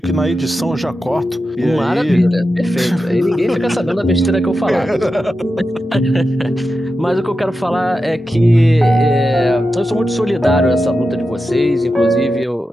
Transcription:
0, 0, Header, 1, 2, 480
1, 0, Start_track
1, 0, Tempo, 1048951
1, 18, Time_signature, 4, 2, 24, 8
1, 497, Tempo, 996678
1, 1457, Tempo, 927357
1, 2417, Tempo, 1001669
1, 2897, Tempo, 1132075
1, 3377, Tempo, 1244813
1, 3857, Tempo, 1067616
1, 4817, Tempo, 1020408
1, 5751, End_track
2, 0, Start_track
2, 0, Title_t, "Grand piano"
2, 0, Program_c, 0, 0
2, 14, Note_on_c, 0, 41, 32
2, 115, Control_c, 0, 64, 127
2, 266, Note_on_c, 0, 58, 33
2, 493, Note_on_c, 0, 65, 32
2, 641, Note_off_c, 0, 58, 0
2, 739, Note_on_c, 0, 58, 31
2, 875, Note_off_c, 0, 65, 0
2, 953, Note_off_c, 0, 41, 0
2, 980, Note_on_c, 0, 53, 37
2, 1123, Note_off_c, 0, 58, 0
2, 1224, Note_on_c, 0, 58, 35
2, 1365, Note_off_c, 0, 53, 0
2, 1466, Note_on_c, 0, 65, 40
2, 1610, Note_off_c, 0, 58, 0
2, 1713, Note_on_c, 0, 58, 37
2, 1854, Note_off_c, 0, 65, 0
2, 1947, Note_off_c, 0, 58, 0
2, 1950, Note_on_c, 0, 41, 47
2, 1952, Control_c, 0, 64, 0
2, 2030, Control_c, 0, 64, 127
2, 2173, Note_on_c, 0, 57, 37
2, 2412, Note_on_c, 0, 66, 40
2, 2554, Note_off_c, 0, 57, 0
2, 2650, Note_on_c, 0, 57, 46
2, 2795, Note_off_c, 0, 66, 0
2, 2881, Note_off_c, 0, 41, 0
2, 2899, Note_on_c, 0, 48, 43
2, 3033, Note_off_c, 0, 57, 0
2, 3128, Note_on_c, 0, 57, 36
2, 3276, Note_off_c, 0, 48, 0
2, 3376, Note_on_c, 0, 66, 41
2, 3523, Note_off_c, 0, 57, 0
2, 3623, Note_on_c, 0, 57, 30
2, 3772, Note_off_c, 0, 66, 0
2, 3856, Note_off_c, 0, 57, 0
2, 3858, Note_on_c, 0, 34, 36
2, 3865, Control_c, 0, 64, 0
2, 3949, Control_c, 0, 64, 127
2, 4081, Note_on_c, 0, 78, 67
2, 4095, Note_on_c, 0, 58, 28
2, 4315, Note_on_c, 0, 77, 45
2, 4326, Note_off_c, 0, 78, 0
2, 4331, Note_on_c, 0, 65, 27
2, 4477, Note_off_c, 0, 58, 0
2, 4579, Note_on_c, 0, 58, 33
2, 4720, Note_off_c, 0, 65, 0
2, 4800, Note_off_c, 0, 34, 0
2, 4806, Note_on_c, 0, 75, 64
2, 4809, Note_off_c, 0, 77, 0
2, 4821, Note_on_c, 0, 41, 36
2, 4969, Note_off_c, 0, 58, 0
2, 5065, Note_on_c, 0, 58, 28
2, 5205, Note_off_c, 0, 41, 0
2, 5303, Note_on_c, 0, 65, 36
2, 5442, Note_off_c, 0, 58, 0
2, 5524, Note_on_c, 0, 73, 60
2, 5530, Note_off_c, 0, 75, 0
2, 5539, Note_on_c, 0, 58, 30
2, 5684, Note_off_c, 0, 65, 0
2, 5751, Note_off_c, 0, 58, 0
2, 5751, Note_off_c, 0, 73, 0
2, 5751, End_track
0, 0, End_of_file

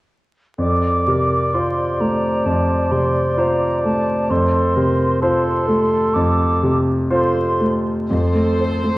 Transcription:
0, 0, Header, 1, 8, 480
1, 0, Start_track
1, 0, Key_signature, -1, "major"
1, 0, Tempo, 947867
1, 302, Time_signature, 4, 2, 24, 8
1, 779, Tempo, 921659
1, 3179, Tempo, 981997
1, 4560, End_track
2, 0, Start_track
2, 0, Title_t, "Flute"
2, 0, Program_c, 0, 73
2, 302, Note_on_c, 0, 86, 27
2, 777, Note_on_c, 0, 84, 29
2, 784, Note_off_c, 0, 86, 0
2, 1021, Note_on_c, 0, 82, 28
2, 1029, Note_off_c, 0, 84, 0
2, 1256, Note_on_c, 0, 81, 28
2, 1264, Note_off_c, 0, 82, 0
2, 1497, Note_on_c, 0, 84, 32
2, 1505, Note_off_c, 0, 81, 0
2, 1740, Note_on_c, 0, 82, 32
2, 1748, Note_off_c, 0, 84, 0
2, 1975, Note_off_c, 0, 82, 0
2, 1978, Note_on_c, 0, 81, 33
2, 2221, Note_on_c, 0, 84, 35
2, 2228, Note_off_c, 0, 81, 0
2, 2689, Note_off_c, 0, 84, 0
2, 2692, Note_on_c, 0, 84, 38
2, 3173, Note_on_c, 0, 86, 39
2, 3180, Note_off_c, 0, 84, 0
2, 3509, Note_off_c, 0, 86, 0
2, 3650, Note_on_c, 0, 84, 38
2, 3958, Note_off_c, 0, 84, 0
2, 4560, End_track
3, 0, Start_track
3, 0, Title_t, "Cor anglais"
3, 0, Program_c, 1, 69
3, 304, Note_on_c, 1, 74, 28
3, 2216, Note_on_c, 1, 72, 30
3, 2224, Note_off_c, 1, 74, 0
3, 2692, Note_off_c, 1, 72, 0
3, 2695, Note_on_c, 1, 69, 38
3, 3497, Note_off_c, 1, 69, 0
3, 3655, Note_on_c, 1, 72, 36
3, 3961, Note_off_c, 1, 72, 0
3, 4560, End_track
4, 0, Start_track
4, 0, Title_t, "Violin section"
4, 0, Program_c, 2, 48
4, 4140, Note_on_c, 2, 72, 47
4, 4560, Note_off_c, 2, 72, 0
4, 4560, End_track
5, 0, Start_track
5, 0, Title_t, "Clarinet"
5, 0, Program_c, 3, 71
5, 303, Note_on_c, 3, 69, 31
5, 526, Note_off_c, 3, 69, 0
5, 545, Note_on_c, 3, 70, 28
5, 782, Note_on_c, 3, 72, 29
5, 790, Note_off_c, 3, 70, 0
5, 2218, Note_on_c, 3, 69, 38
5, 2226, Note_off_c, 3, 72, 0
5, 2455, Note_on_c, 3, 70, 36
5, 2463, Note_off_c, 3, 69, 0
5, 2693, Note_off_c, 3, 70, 0
5, 2697, Note_on_c, 3, 72, 40
5, 2932, Note_on_c, 3, 69, 40
5, 2940, Note_off_c, 3, 72, 0
5, 3511, Note_off_c, 3, 69, 0
5, 3650, Note_on_c, 3, 69, 35
5, 3958, Note_off_c, 3, 69, 0
5, 4560, End_track
6, 0, Start_track
6, 0, Title_t, "Viola section"
6, 0, Program_c, 4, 48
6, 4140, Note_on_c, 4, 69, 36
6, 4560, Note_off_c, 4, 69, 0
6, 4560, End_track
7, 0, Start_track
7, 0, Title_t, "Grand piano"
7, 0, Program_c, 5, 0
7, 295, Note_on_c, 5, 41, 31
7, 404, Control_c, 5, 64, 127
7, 544, Note_on_c, 5, 48, 24
7, 782, Note_on_c, 5, 72, 26
7, 783, Note_on_c, 5, 65, 25
7, 924, Note_off_c, 5, 48, 0
7, 999, Note_off_c, 5, 72, 0
7, 1000, Note_off_c, 5, 65, 0
7, 1020, Note_on_c, 5, 57, 24
7, 1231, Note_off_c, 5, 41, 0
7, 1257, Note_on_c, 5, 41, 28
7, 1398, Note_off_c, 5, 57, 0
7, 1495, Note_on_c, 5, 48, 26
7, 1734, Note_on_c, 5, 65, 28
7, 1739, Note_on_c, 5, 72, 31
7, 1881, Note_off_c, 5, 48, 0
7, 1956, Note_off_c, 5, 65, 0
7, 1958, Note_off_c, 5, 72, 0
7, 1981, Note_on_c, 5, 57, 27
7, 2196, Note_off_c, 5, 41, 0
7, 2217, Note_on_c, 5, 41, 38
7, 2225, Control_c, 5, 64, 0
7, 2297, Control_c, 5, 64, 127
7, 2362, Note_off_c, 5, 57, 0
7, 2460, Note_on_c, 5, 48, 29
7, 2700, Note_on_c, 5, 65, 33
7, 2701, Note_on_c, 5, 72, 35
7, 2840, Note_off_c, 5, 48, 0
7, 2916, Note_off_c, 5, 65, 0
7, 2917, Note_off_c, 5, 72, 0
7, 2936, Note_on_c, 5, 57, 33
7, 3158, Note_off_c, 5, 41, 0
7, 3182, Note_on_c, 5, 41, 41
7, 3320, Note_off_c, 5, 57, 0
7, 3416, Note_on_c, 5, 48, 32
7, 3647, Note_on_c, 5, 65, 32
7, 3650, Note_on_c, 5, 72, 35
7, 3800, Note_off_c, 5, 48, 0
7, 3876, Note_off_c, 5, 65, 0
7, 3877, Note_off_c, 5, 72, 0
7, 3892, Note_on_c, 5, 57, 30
7, 4124, Note_off_c, 5, 41, 0
7, 4135, Note_on_c, 5, 41, 35
7, 4138, Note_off_c, 5, 57, 0
7, 4150, Control_c, 5, 64, 0
7, 4235, Control_c, 5, 64, 127
7, 4253, Note_on_c, 5, 57, 25
7, 4376, Note_on_c, 5, 72, 24
7, 4447, Note_off_c, 5, 57, 0
7, 4494, Note_on_c, 5, 57, 28
7, 4560, Note_off_c, 5, 41, 0
7, 4560, Note_off_c, 5, 57, 0
7, 4560, Note_off_c, 5, 72, 0
7, 4560, End_track
8, 0, Start_track
8, 0, Title_t, "Cello section"
8, 0, Program_c, 6, 48
8, 4136, Note_on_c, 6, 41, 38
8, 4524, Note_off_c, 6, 41, 0
8, 4560, End_track
0, 0, End_of_file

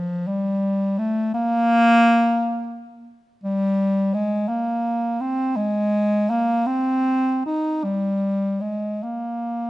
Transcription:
0, 0, Header, 1, 2, 480
1, 0, Start_track
1, 0, Tempo, 705053
1, 917, Time_signature, 6, 3, 24, 8
1, 3308, Tempo, 727273
1, 4268, Tempo, 765306
1, 5708, Tempo, 886263
1, 6296, End_track
2, 0, Start_track
2, 0, Title_t, "Bass clarinet"
2, 0, Program_c, 0, 71
2, 0, Note_on_c, 0, 53, 92
2, 186, Note_on_c, 0, 55, 101
2, 196, Note_off_c, 0, 53, 0
2, 670, Note_on_c, 0, 57, 96
2, 680, Note_off_c, 0, 55, 0
2, 908, Note_off_c, 0, 57, 0
2, 912, Note_on_c, 0, 58, 127
2, 2086, Note_off_c, 0, 58, 0
2, 2337, Note_on_c, 0, 55, 107
2, 2817, Note_on_c, 0, 56, 114
2, 2827, Note_off_c, 0, 55, 0
2, 3050, Note_on_c, 0, 58, 97
2, 3061, Note_off_c, 0, 56, 0
2, 3537, Note_on_c, 0, 60, 106
2, 3547, Note_off_c, 0, 58, 0
2, 3769, Note_on_c, 0, 56, 118
2, 3779, Note_off_c, 0, 60, 0
2, 4257, Note_on_c, 0, 58, 109
2, 4267, Note_off_c, 0, 56, 0
2, 4487, Note_on_c, 0, 60, 109
2, 4496, Note_off_c, 0, 58, 0
2, 4981, Note_off_c, 0, 60, 0
2, 4986, Note_on_c, 0, 63, 96
2, 5223, Note_on_c, 0, 55, 98
2, 5232, Note_off_c, 0, 63, 0
2, 5707, Note_on_c, 0, 56, 80
2, 5715, Note_off_c, 0, 55, 0
2, 5937, Note_on_c, 0, 58, 79
2, 5945, Note_off_c, 0, 56, 0
2, 6296, Note_off_c, 0, 58, 0
2, 6296, End_track
0, 0, End_of_file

